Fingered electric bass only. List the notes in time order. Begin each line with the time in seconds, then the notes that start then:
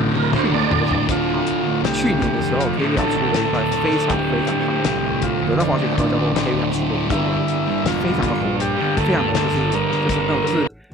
0.32 D2
0.90 D1
1.09 D1
1.83 C2
2.40 F1
2.97 A1
3.53 D1
4.09 D1
4.85 C2
5.42 F1
5.98 A1
6.53 D1
7.10 G1
7.84 E1
8.41 A#1
8.97 D2
9.53 G1
10.09 G1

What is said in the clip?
我去年我一个朋友，他 去年的时候 KVR 出了一块非常非常夯的板，有在滑雪应该都叫做 KVR Super DOA，非常的火，非常的就是就是那种就是